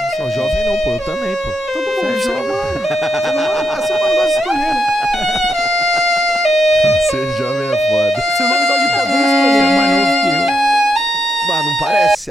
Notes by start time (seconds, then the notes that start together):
Already playing: F5
0.12 D#5
1.02 C#5
1.68 C5
2.38 C#5
2.84 D#5
3.79 D#5
4.50 G#5
5.14 F#5
5.55 F5
6.45 D#5
7.09 C#5
7.73 D#5
8.17 F5
9.08 C#4 F5
10.48 G#5
10.97 A#5
11.88 D#5 G#5